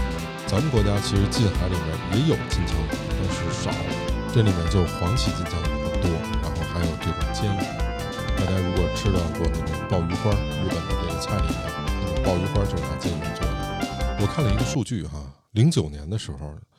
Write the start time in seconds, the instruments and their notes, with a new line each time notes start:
Already playing: clean electric guitar C3 E4 G4 B4, overdriven electric guitar G4
0.00 overdriven electric guitar C3 E3 G3 C4, clean electric guitar G3
0.08 fingered electric bass E2, snare
0.17 overdriven electric guitar E3 G3 C4 G4, clean electric guitar C5, closed hi-hat
0.37 overdriven electric guitar G3 C4 G4, clean electric guitar E4, closed hi-hat
0.47 fingered electric bass C2
0.55 overdriven electric guitar C3 E3 G3 C4 G4, clean electric guitar G4 E5, snare, closed hi-hat
0.76 fingered electric bass B1, clean electric guitar B2 A4, overdriven electric guitar B2 F3 B3 D4 G4, kick, closed hi-hat
0.95 fingered electric bass B1, overdriven electric guitar B2 F3 B3 D4 G4, clean electric guitar B3 G4, closed hi-hat
1.05 fingered electric bass B1
1.15 overdriven electric guitar B3 D4 G4, clean electric guitar F4, kick, closed hi-hat
1.34 fingered electric bass F1, overdriven electric guitar F3 B3 D4 G4, clean electric guitar B3 B4, snare, closed hi-hat
1.53 fingered electric bass B1, overdriven electric guitar B2 F3 B3 D4 G4, clean electric guitar D4 A4, kick, closed hi-hat
1.65 fingered electric bass B1
1.73 overdriven electric guitar F3 B3 D4 G4, clean electric guitar F4 B4, closed hi-hat
1.92 overdriven electric guitar B3 D4 G4, clean electric guitar A4, closed hi-hat
2.03 fingered electric bass B1
2.12 overdriven electric guitar B2 F3 B3 D4 G4, clean electric guitar D4 F5, snare, closed hi-hat
2.31 fingered electric bass B1, clean electric guitar B2 A4, overdriven electric guitar D4 G4, closed hi-hat
2.36 overdriven electric guitar B3
2.50 fingered electric bass A1, overdriven electric guitar A2 E3 A3 C4 E4, clean electric guitar A2 F4 A4, kick, closed hi-hat
2.61 fingered electric bass A1, clean electric guitar G4
2.71 clean electric guitar A3, overdriven electric guitar A3 C4 E4, kick, closed hi-hat
2.89 fingered electric bass G1, overdriven electric guitar E3 A3 C4 E4, clean electric guitar E4 C5, snare, closed hi-hat
3.09 fingered electric bass A1, overdriven electric guitar A2 E3 A3 C4 E4, clean electric guitar A3 B4, kick, closed hi-hat
3.20 fingered electric bass C2, snare
3.29 fingered electric bass F1, clean electric guitar F2 F3 D4 F4 A4 C5, overdriven electric guitar F3 A3 C4 F4, snare
3.49 clean electric guitar F3, overdriven electric guitar A3 C4 F4, mid tom
3.59 fingered electric bass F1
3.69 fingered electric bass G1, overdriven electric guitar F3 A3 C4 F4, clean electric guitar F4 F5, snare
3.88 fingered electric bass A1, clean electric guitar F3 A4, overdriven electric guitar A3 C4 F4 C5, snare
4.07 fingered electric bass A1, clean electric guitar A2 C4, kick, closed hi-hat
4.12 overdriven electric guitar B4
4.26 clean electric guitar A3, closed hi-hat
4.37 fingered electric bass G1
4.47 clean electric guitar C4 E5, overdriven electric guitar D5, snare, closed hi-hat
4.56 fingered electric bass D2
4.66 clean electric guitar E4 B4, kick, closed hi-hat
4.86 fingered electric bass G1, clean electric guitar C4, overdriven electric guitar E5, closed hi-hat
5.05 fingered electric bass G1, clean electric guitar E4 C5, closed hi-hat
5.16 kick
5.23 clean electric guitar A3 E5, closed hi-hat
5.27 snare
5.36 fingered electric bass E2
5.45 clean electric guitar C4 A4, overdriven electric guitar D5, closed hi-hat
5.55 fingered electric bass A1
5.64 fingered electric bass D2, clean electric guitar A2 C5, overdriven electric guitar C5, kick, closed hi-hat
5.84 clean electric guitar A3, closed hi-hat
5.94 fingered electric bass G2, kick
6.03 clean electric guitar C4 E5, overdriven electric guitar B4, snare, closed hi-hat
6.14 fingered electric bass A2
6.24 clean electric guitar E4 B4, closed hi-hat
6.34 kick
6.42 fingered electric bass G1, clean electric guitar C4, closed hi-hat
6.54 snare
6.61 clean electric guitar E4 C5, closed hi-hat
6.81 fingered electric bass A1, clean electric guitar A3 E5, snare, closed hi-hat
7.00 fingered electric bass A1, clean electric guitar C4 A4, overdriven electric guitar E5, closed hi-hat
7.20 fingered electric bass A1, clean electric guitar A2 F3 C4 F4 G4 C5, overdriven electric guitar G5, kick, closed hi-hat
7.40 clean electric guitar F3, closed hi-hat
7.50 fingered electric bass E1
7.59 clean electric guitar C4 E5, snare, closed hi-hat
7.64 overdriven electric guitar F5
7.70 fingered electric bass A1
7.79 clean electric guitar F4 B4, kick, closed hi-hat
7.99 fingered electric bass E1, clean electric guitar C4, overdriven electric guitar D5, closed hi-hat
8.11 snare
8.18 fingered electric bass E1, clean electric guitar F4 C5, closed hi-hat
8.28 kick
8.37 clean electric guitar F3 E5, overdriven electric guitar C5, snare, closed hi-hat
8.47 fingered electric bass C2
8.57 clean electric guitar C4 A4, closed hi-hat
8.67 fingered electric bass A1
8.76 fingered electric bass A1, clean electric guitar A2 C5, overdriven electric guitar C5, kick, closed hi-hat
8.96 clean electric guitar F3, closed hi-hat
9.06 fingered electric bass D2, kick
9.14 clean electric guitar E5, snare, closed hi-hat
9.18 clean electric guitar C4
9.25 fingered electric bass A2
9.35 clean electric guitar E4 B4, closed hi-hat
9.45 kick
9.54 fingered electric bass E1, clean electric guitar C4, closed hi-hat
9.66 snare
9.73 clean electric guitar E4 C5, closed hi-hat
9.92 fingered electric bass A1, clean electric guitar F3 E5, high tom
10.11 fingered electric bass A1, clean electric guitar C4 A4, overdriven electric guitar D5, snare
10.31 fingered electric bass D2, clean electric guitar D3 C5, overdriven electric guitar C5, kick, closed hi-hat
10.51 clean electric guitar F3, closed hi-hat
10.62 fingered electric bass C2
10.70 clean electric guitar C4 E5, overdriven electric guitar D5, snare, closed hi-hat
10.81 fingered electric bass G2
10.89 clean electric guitar E4 B4, kick, closed hi-hat
11.09 fingered electric bass C2, clean electric guitar C4, overdriven electric guitar E5, closed hi-hat
11.28 fingered electric bass C2, clean electric guitar E4 C5, closed hi-hat
11.39 kick
11.47 clean electric guitar F3 E5, snare, closed hi-hat
11.57 fingered electric bass A1
11.66 clean electric guitar C4 A4, overdriven electric guitar D5, closed hi-hat
11.77 fingered electric bass D2
11.87 fingered electric bass G2, clean electric guitar D3 C5, overdriven electric guitar C5, kick, closed hi-hat
12.07 clean electric guitar F3, closed hi-hat
12.16 fingered electric bass C3, kick
12.24 clean electric guitar C4 E5, overdriven electric guitar B4, snare, closed hi-hat
12.36 fingered electric bass D3
12.44 clean electric guitar E4 B4, closed hi-hat
12.55 kick
12.65 fingered electric bass C2, clean electric guitar C4, closed hi-hat
12.76 snare
12.83 clean electric guitar E4 C5, closed hi-hat
13.03 fingered electric bass D2, clean electric guitar F3 E5, snare, closed hi-hat
13.22 fingered electric bass A1, clean electric guitar C4 A4, overdriven electric guitar E5, closed hi-hat
13.42 fingered electric bass G1, clean electric guitar G2 D5, overdriven electric guitar G5, kick, closed hi-hat
13.63 clean electric guitar G3, closed hi-hat
13.72 fingered electric bass F1
13.80 clean electric guitar C4 F5, overdriven electric guitar F5, snare, closed hi-hat
13.91 fingered electric bass C2
14.00 clean electric guitar D4 C5, kick, closed hi-hat
14.19 fingered electric bass F1, clean electric guitar C4, overdriven electric guitar D5, closed hi-hat
14.39 fingered electric bass F1, clean electric guitar D4 D5, closed hi-hat
14.50 kick
14.58 clean electric guitar G3 F5, overdriven electric guitar C5, snare, closed hi-hat
14.69 fingered electric bass D2